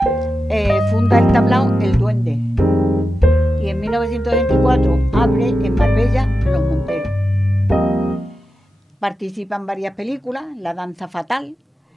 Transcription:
0.02 D#2 C5
0.65 G2
0.70 D#5
1.11 F3 G3 A#3 C4
1.29 G#2
1.93 A#2
2.57 F2 D#3 G3 G#3 C4
3.22 D#2 C5
3.85 D2 A#4
4.32 C5
4.49 C2 D#3 G3 G#3 C4
5.13 A#1 C3 D3 G3 G#3
5.77 G#1 D5
6.41 C2
6.46 C#5
6.85 D5, muted upright bass stroke
7.05 G2
7.69 D#2 F3 G3 A#3 C4 D#5

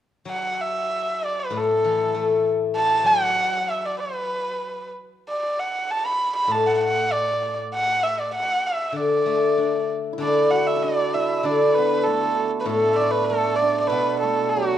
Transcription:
0.25 F#3
0.30 F#5
0.61 E5
1.25 D5
1.40 B4
1.50 A2
1.57 A4
1.84 E3
2.15 A3
2.76 A5
3.04 F#3 F#5
3.70 E5
3.85 D5
4.00 B4
5.29 D5
5.59 F#5
5.91 A5
6.06 B5
6.36 B5
6.47 A2
6.52 A5
6.66 F#5 A5
6.77 F#5
6.84 F#5
7.12 D5
7.74 F#5
8.03 E5
8.20 D5
8.35 F#5
8.67 E5
8.90 D3 E5
8.97 D5
9.26 A3
9.58 D4
10.13 E4
10.18 D3 D4 D5
10.51 F#4 F#5
10.67 E5
10.77 E4
10.83 D4 D5
11.14 E4 E5
11.43 D3 D4 D5
11.75 B3 B4
12.04 A3 A4
12.60 B4
12.65 A2 A3 A4
12.93 D5 E5
13.00 D4
13.11 B4
13.25 A4
13.30 A3
13.55 D5
13.62 D4
13.80 D5
13.87 B2 D4 B4
13.92 B3
14.20 A3 A4
14.50 F#4
14.56 F#3

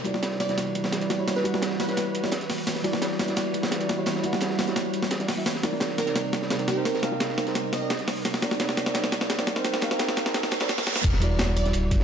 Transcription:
Already playing: E3 G3 F#4 B4
0.04 G3 E4 F#4 D5, closed hi-hat, ride, high bongo
0.14 snare, high bongo
0.23 snare, closed hi-hat, ride
0.32 snare
0.40 D5, snare, closed hi-hat, ride
0.47 G3 E4 F#4 D5, snare, closed hi-hat
0.58 snare, closed hi-hat, ride
0.75 closed hi-hat, ride, high bongo
0.84 snare
0.92 snare, closed hi-hat, ride
1.01 G3 E4 F#4 D5, closed hi-hat, ride
1.10 snare, closed hi-hat, ride, high bongo
1.18 G3 E4 F#4 C#5
1.28 snare, closed hi-hat, ride
1.36 B4, snare
1.43 G3 E4 F#4 F#5, closed hi-hat, ride, high bongo
1.54 snare, high bongo
1.62 snare, closed hi-hat, ride
1.70 snare
1.80 B4, snare, closed hi-hat, ride
1.88 G3 E4 F#4 C#5, snare, closed hi-hat
1.97 snare, closed hi-hat, ride
2.15 closed hi-hat, ride
2.23 G3 E4 F#4 D5, snare
2.31 snare, closed hi-hat, ride
2.41 snare, closed hi-hat
2.50 snare, closed hi-hat, open hi-hat
2.58 ride
2.67 snare, closed hi-hat, ride
2.75 snare
2.83 G3 E4 F#4 D5, closed hi-hat, ride, high bongo
2.93 snare, high bongo
3.02 snare, closed hi-hat, ride
3.12 snare
3.19 snare, closed hi-hat, ride
3.26 G3 E4 F#4 D5, snare, closed hi-hat
3.36 snare, closed hi-hat, ride
3.54 closed hi-hat, ride, high bongo
3.62 snare
3.71 snare, closed hi-hat, ride
3.80 G3 E4 F#4 D5, closed hi-hat, ride
3.89 snare, closed hi-hat, ride, high bongo
3.97 G3 E4 F#4 C#5
4.06 snare, closed hi-hat, ride
4.15 snare
4.22 G3 E4 F#4 F#5, closed hi-hat, ride, high bongo
4.33 snare, high bongo
4.40 snare, closed hi-hat, ride
4.50 snare
4.58 snare, closed hi-hat, ride
4.67 G3 E4 F#4 C#5, snare, closed hi-hat
4.76 snare, closed hi-hat, ride
4.93 closed hi-hat, ride
5.03 snare
5.10 snare, closed hi-hat, ride
5.19 G3 E4 F#4 D5, snare, closed hi-hat
5.28 snare, closed hi-hat, open hi-hat
5.36 G3 E4 F#4 E5, ride
5.46 C3 D#4 A#4, snare, closed hi-hat, ride, riser
5.55 snare
5.62 C4 D#4 A#4 D5, snare, closed hi-hat, ride, high bongo
5.73 high bongo
5.80 snare, closed hi-hat, ride
5.89 snare
5.98 A#4, snare, closed hi-hat, ride
6.06 C4 D#4 A#4 D5, snare, closed hi-hat
6.15 snare, closed hi-hat, ride
6.32 snare, closed hi-hat, ride, high bongo
6.42 snare
6.50 snare, closed hi-hat, ride
6.59 C4 D#4 A#4 D5, closed hi-hat, ride
6.68 G4, snare, closed hi-hat, ride, high bongo
6.76 C4 D#4 A#4 C5
6.85 A#4, snare, closed hi-hat, ride
6.94 A#4, snare
7.01 C4 D#4 A#4 F5, snare, closed hi-hat, ride, high bongo
7.12 high bongo
7.20 snare, closed hi-hat, ride
7.29 snare
7.38 snare, closed hi-hat, ride
7.46 C4 D#4 A#4 C5, snare, closed hi-hat
7.55 snare, closed hi-hat, ride
7.73 D#5, snare, closed hi-hat, ride
7.81 C4 D#4 A#4 D5
7.90 snare, closed hi-hat, ride
7.99 snare, closed hi-hat
8.07 snare, closed hi-hat, open hi-hat
8.17 ride
8.25 snare, closed hi-hat, ride
8.33 snare
8.41 C4 D#4 A#4 D5, snare, closed hi-hat, ride, high bongo
8.51 snare, high bongo
8.60 snare, closed hi-hat, ride
8.69 snare
8.77 snare, closed hi-hat, ride
8.84 C4 D#4 A#4 D5, snare, closed hi-hat
8.94 snare, closed hi-hat, ride
9.04 snare
9.12 snare, closed hi-hat, ride, high bongo
9.21 snare
9.30 snare, closed hi-hat, ride
9.38 C4 D#4 A#4 D5, snare, closed hi-hat, ride
9.47 snare, closed hi-hat, ride, high bongo
9.55 C4 D#4 A#4 C5, snare
9.65 snare, closed hi-hat, ride
9.74 snare
9.80 C4 D#4 A#4 F5, snare, closed hi-hat, ride, high bongo
9.91 snare, closed hi-hat, high bongo
9.99 snare, closed hi-hat, ride
10.08 snare
10.17 snare, closed hi-hat, ride
10.25 C4 D#4 A#4 C5, snare, closed hi-hat
10.34 snare, closed hi-hat, ride, reverse cymbal
10.43 snare, ride
10.51 snare, closed hi-hat, ride
10.60 C4 D#4 A#4 D5, snare, ride
10.68 snare, closed hi-hat, ride
10.78 snare, closed hi-hat, ride
10.87 snare, closed hi-hat, ride
10.96 snare, ride
11.04 E1, kick, closed hi-hat, crash, ride, sub drop
11.13 snare
11.20 G3 E4 F#4 D5, closed hi-hat, ride
11.39 snare, closed hi-hat, ride
11.48 snare
11.57 D5, closed hi-hat, ride
11.64 G3 E4 F#4 D5, snare, closed hi-hat
11.73 D1, closed hi-hat, ride
11.91 G1, kick, closed hi-hat, ride
12.00 snare

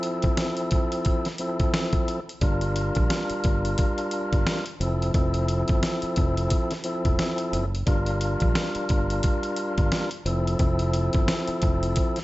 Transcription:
Already playing: F3 C4 E4 A4
0.03 closed hi-hat
0.22 kick, closed hi-hat
0.37 snare, closed hi-hat
0.57 closed hi-hat
0.71 kick, closed hi-hat
0.92 closed hi-hat
1.05 kick, closed hi-hat
1.25 snare, closed hi-hat
1.38 F3 C4 E4 A4, closed hi-hat
1.60 kick, closed hi-hat
1.74 snare, closed hi-hat
1.93 kick, closed hi-hat
2.08 closed hi-hat
2.29 closed hi-hat
2.41 G1 G3 D4 F4 A#4, kick, closed hi-hat
2.61 closed hi-hat
2.76 closed hi-hat
2.95 A#1, kick, closed hi-hat
3.10 snare, closed hi-hat
3.30 muted fingered electric bass stroke, closed hi-hat
3.44 G1, kick, closed hi-hat
3.65 closed hi-hat
3.78 kick, closed hi-hat
3.98 closed hi-hat
4.11 closed hi-hat
4.33 G1, kick, closed hi-hat
4.47 snare, closed hi-hat
4.66 closed hi-hat
4.80 F1 F3 C4 E4 A4, closed hi-hat
5.02 closed hi-hat
5.13 F1 F3 C4 E4 A4, kick, closed hi-hat
5.34 closed hi-hat
5.48 closed hi-hat
5.68 G1, kick, closed hi-hat
5.83 snare, closed hi-hat
6.02 muted fingered electric bass stroke, closed hi-hat
6.16 F1, kick, closed hi-hat
6.37 closed hi-hat
6.50 kick, closed hi-hat
6.71 snare, closed hi-hat
6.84 F3 C4 E4 A4, closed hi-hat
7.05 E1, kick, closed hi-hat
7.19 snare, closed hi-hat
7.38 closed hi-hat
7.53 F#1, closed hi-hat
7.75 closed hi-hat
7.86 G1 G3 D4 F4 A#4, kick, closed hi-hat
8.06 closed hi-hat
8.21 closed hi-hat
8.40 A#1, kick, closed hi-hat
8.55 snare, closed hi-hat
8.75 muted fingered electric bass stroke, closed hi-hat
8.89 G1, kick, closed hi-hat
9.10 closed hi-hat
9.23 kick, closed hi-hat
9.43 closed hi-hat
9.56 closed hi-hat
9.78 G1, kick, closed hi-hat
9.92 snare, closed hi-hat
10.11 closed hi-hat
10.25 F1 F3 C4 E4 A4, closed hi-hat
10.47 closed hi-hat
10.59 F1 F3 C4 E4 A4, kick, closed hi-hat
10.79 closed hi-hat
10.93 closed hi-hat
11.13 G1, kick, closed hi-hat
11.28 snare, closed hi-hat
11.47 muted fingered electric bass stroke, closed hi-hat
11.62 F1, kick, closed hi-hat
11.83 closed hi-hat
11.96 kick, closed hi-hat
12.16 snare, closed hi-hat

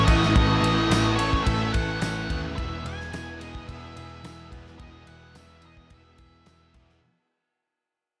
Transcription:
Already playing: A2 E3 C#4 E4 A4 B4 A5 C#6
0.05 A1 A3 B3 C#4 E4 D#5, kick, ride
0.09 A2 E3 A3
0.23 snare
0.34 A1 A2 E3 A3 C#4 E4, kick, ride
0.62 A1 E3 A3 C#4 E4, ride
0.89 A1 A2 E3 A3 B3 C#4 E4, snare, ride, tambourine
1.16 A3 C#4 E4 A4 C#5, ride
1.21 E3
1.33 kick
1.44 A1 A2 E3 A3 C#4 E4 E5, kick, ride
1.49 A3
1.72 A1 A3 C#4 E4 A4 F#5, kick, ride
1.77 E3
2.00 A1 A2 E3 A3 C#4 E4 F#5, snare, ride, tambourine
2.05 A3
2.29 D#2 A2 E3 A3 B3 C#4 E4, kick, ride
2.56 E1 E2 B2 E3 G#3 B3 B4 E5 G#5 D#6, kick, ride
2.61 E4
2.83 E1 B2 E3 B3 E4 G#5, ride
2.88 G#3
3.00 snare
3.11 E1 E2 B2 E3 G#3 B3 G#5, snare, ride, tambourine
3.15 E4
3.39 B2 E3 B3 E4 G#4 D#5, ride
3.43 G#3
3.55 kick
3.68 E1 E2 B2 E3 G#3 B3 E4 E5, kick, ride
3.95 E1 B2 E3 B3 E4 G#4, ride
3.99 G#3
4.22 E1 E2 B2 E3 G#3 B3 E4, snare, ride, tambourine
4.49 E1 B2 E3 B3 E4, kick, ride
4.53 E2 G#3 B3
4.67 snare
4.76 E1 E2 B2 E3 G#3 D#5, kick, ride
4.81 B3 E4
5.05 E1 B2 E3 B3 E4 F#5, ride
5.09 G#3
5.33 E1 E2 B2 E3 G#3 B3, snare, ride, tambourine
5.37 E4 E5
5.61 B2 E3 G#3 B3 E4 G#4, ride
5.66 D#5
5.77 kick
5.89 E1 E2 B2 E3 G#3 B3 E4, kick, ride
5.94 E5
6.17 E1 B2 E3 G#3 B3 E4 G#4, kick, ride
6.45 E1 E2 B2 E3 G#3 B3 E4, snare, ride, tambourine
6.73 E1 E2 E3 G#3 B3 E4, kick, ride
6.77 B2
6.89 snare

